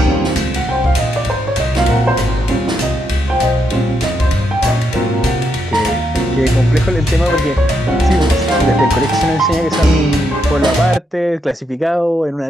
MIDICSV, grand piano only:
0, 0, Header, 1, 2, 480
1, 0, Start_track
1, 0, Tempo, 305344
1, 71, Time_signature, 4, 2, 24, 8
1, 17261, End_track
2, 0, Start_track
2, 0, Title_t, "Grand piano"
2, 0, Program_c, 0, 0
2, 0, Note_on_c, 0, 39, 53
2, 0, Note_on_c, 0, 53, 53
2, 0, Note_on_c, 0, 58, 54
2, 0, Note_on_c, 0, 67, 68
2, 98, Note_on_c, 0, 55, 50
2, 100, Note_on_c, 0, 60, 47
2, 119, Note_on_c, 0, 61, 47
2, 124, Note_on_c, 0, 65, 53
2, 515, Note_off_c, 0, 39, 0
2, 515, Note_off_c, 0, 53, 0
2, 517, Note_off_c, 0, 58, 0
2, 520, Note_off_c, 0, 67, 0
2, 881, Note_on_c, 0, 78, 78
2, 1043, Note_off_c, 0, 78, 0
2, 1081, Note_on_c, 0, 79, 85
2, 1341, Note_off_c, 0, 79, 0
2, 1350, Note_on_c, 0, 77, 87
2, 1517, Note_off_c, 0, 77, 0
2, 1553, Note_on_c, 0, 75, 69
2, 1817, Note_off_c, 0, 75, 0
2, 1825, Note_on_c, 0, 74, 80
2, 1940, Note_off_c, 0, 55, 0
2, 1941, Note_off_c, 0, 60, 0
2, 1951, Note_off_c, 0, 61, 0
2, 1953, Note_off_c, 0, 65, 0
2, 1995, Note_off_c, 0, 74, 0
2, 2040, Note_on_c, 0, 72, 71
2, 2300, Note_off_c, 0, 72, 0
2, 2317, Note_on_c, 0, 73, 83
2, 2481, Note_off_c, 0, 73, 0
2, 2513, Note_on_c, 0, 75, 70
2, 2775, Note_on_c, 0, 54, 57
2, 2777, Note_off_c, 0, 75, 0
2, 2778, Note_on_c, 0, 60, 49
2, 2781, Note_on_c, 0, 58, 50
2, 2787, Note_on_c, 0, 65, 57
2, 2796, Note_on_c, 0, 77, 93
2, 2960, Note_off_c, 0, 77, 0
2, 2983, Note_on_c, 0, 78, 78
2, 3251, Note_off_c, 0, 78, 0
2, 3259, Note_on_c, 0, 72, 87
2, 3366, Note_off_c, 0, 72, 0
2, 3857, Note_off_c, 0, 54, 0
2, 3859, Note_off_c, 0, 60, 0
2, 3860, Note_off_c, 0, 58, 0
2, 3863, Note_off_c, 0, 65, 0
2, 3909, Note_on_c, 0, 55, 52
2, 3916, Note_on_c, 0, 60, 48
2, 3919, Note_on_c, 0, 61, 50
2, 3921, Note_on_c, 0, 65, 58
2, 4438, Note_on_c, 0, 75, 68
2, 5134, Note_off_c, 0, 75, 0
2, 5185, Note_on_c, 0, 79, 102
2, 5354, Note_off_c, 0, 79, 0
2, 5395, Note_on_c, 0, 75, 60
2, 5765, Note_off_c, 0, 55, 0
2, 5768, Note_off_c, 0, 60, 0
2, 5770, Note_off_c, 0, 61, 0
2, 5771, Note_off_c, 0, 65, 0
2, 5838, Note_on_c, 0, 55, 51
2, 5851, Note_on_c, 0, 60, 47
2, 5856, Note_on_c, 0, 61, 46
2, 5858, Note_on_c, 0, 65, 58
2, 6093, Note_off_c, 0, 75, 0
2, 6183, Note_off_c, 0, 55, 0
2, 6190, Note_off_c, 0, 60, 0
2, 6192, Note_off_c, 0, 61, 0
2, 6193, Note_off_c, 0, 65, 0
2, 6348, Note_on_c, 0, 75, 70
2, 7049, Note_off_c, 0, 75, 0
2, 7091, Note_on_c, 0, 79, 97
2, 7267, Note_off_c, 0, 79, 0
2, 7331, Note_on_c, 0, 75, 54
2, 7768, Note_on_c, 0, 58, 44
2, 7770, Note_on_c, 0, 54, 54
2, 7781, Note_on_c, 0, 60, 45
2, 7799, Note_on_c, 0, 65, 57
2, 8022, Note_off_c, 0, 75, 0
2, 8275, Note_on_c, 0, 78, 64
2, 8494, Note_off_c, 0, 58, 0
2, 8495, Note_off_c, 0, 54, 0
2, 8501, Note_off_c, 0, 60, 0
2, 8510, Note_off_c, 0, 65, 0
2, 8973, Note_off_c, 0, 78, 0
2, 9004, Note_on_c, 0, 82, 99
2, 9184, Note_off_c, 0, 82, 0
2, 9235, Note_on_c, 0, 77, 69
2, 9662, Note_on_c, 0, 54, 53
2, 9669, Note_on_c, 0, 60, 49
2, 9670, Note_on_c, 0, 58, 51
2, 9685, Note_on_c, 0, 65, 52
2, 9934, Note_off_c, 0, 77, 0
2, 11524, Note_off_c, 0, 54, 0
2, 11528, Note_off_c, 0, 58, 0
2, 11528, Note_off_c, 0, 60, 0
2, 11536, Note_off_c, 0, 65, 0
2, 11908, Note_on_c, 0, 73, 85
2, 12077, Note_off_c, 0, 73, 0
2, 12094, Note_on_c, 0, 75, 65
2, 12369, Note_off_c, 0, 75, 0
2, 12371, Note_on_c, 0, 60, 56
2, 12372, Note_on_c, 0, 55, 59
2, 12381, Note_on_c, 0, 61, 52
2, 12390, Note_on_c, 0, 78, 81
2, 12392, Note_on_c, 0, 65, 59
2, 12558, Note_off_c, 0, 78, 0
2, 12585, Note_on_c, 0, 79, 86
2, 12854, Note_off_c, 0, 79, 0
2, 12859, Note_on_c, 0, 70, 69
2, 13001, Note_off_c, 0, 60, 0
2, 13002, Note_off_c, 0, 55, 0
2, 13006, Note_off_c, 0, 61, 0
2, 13012, Note_off_c, 0, 65, 0
2, 13033, Note_off_c, 0, 70, 0
2, 13067, Note_on_c, 0, 73, 75
2, 13334, Note_on_c, 0, 77, 93
2, 13335, Note_off_c, 0, 73, 0
2, 13499, Note_on_c, 0, 55, 52
2, 13508, Note_on_c, 0, 56, 48
2, 13511, Note_off_c, 0, 77, 0
2, 13517, Note_on_c, 0, 60, 43
2, 13518, Note_on_c, 0, 62, 59
2, 13546, Note_on_c, 0, 79, 85
2, 13812, Note_on_c, 0, 82, 114
2, 13814, Note_off_c, 0, 79, 0
2, 13855, Note_off_c, 0, 55, 0
2, 13860, Note_off_c, 0, 56, 0
2, 13865, Note_off_c, 0, 60, 0
2, 13865, Note_off_c, 0, 62, 0
2, 13989, Note_off_c, 0, 82, 0
2, 14028, Note_on_c, 0, 81, 75
2, 14295, Note_off_c, 0, 81, 0
2, 14295, Note_on_c, 0, 79, 89
2, 14471, Note_off_c, 0, 79, 0
2, 14510, Note_on_c, 0, 80, 76
2, 14770, Note_on_c, 0, 84, 103
2, 14776, Note_off_c, 0, 80, 0
2, 14880, Note_off_c, 0, 84, 0
2, 15434, Note_on_c, 0, 55, 51
2, 15440, Note_on_c, 0, 60, 47
2, 15442, Note_on_c, 0, 56, 49
2, 15442, Note_on_c, 0, 62, 54
2, 16433, Note_on_c, 0, 74, 71
2, 16694, Note_on_c, 0, 75, 82
2, 16697, Note_off_c, 0, 74, 0
2, 16869, Note_off_c, 0, 75, 0
2, 16920, Note_on_c, 0, 77, 67
2, 17175, Note_on_c, 0, 79, 91
2, 17180, Note_off_c, 0, 77, 0
2, 17261, Note_off_c, 0, 55, 0
2, 17261, Note_off_c, 0, 56, 0
2, 17261, Note_off_c, 0, 60, 0
2, 17261, Note_off_c, 0, 62, 0
2, 17261, Note_off_c, 0, 79, 0
2, 17261, End_track
0, 0, End_of_file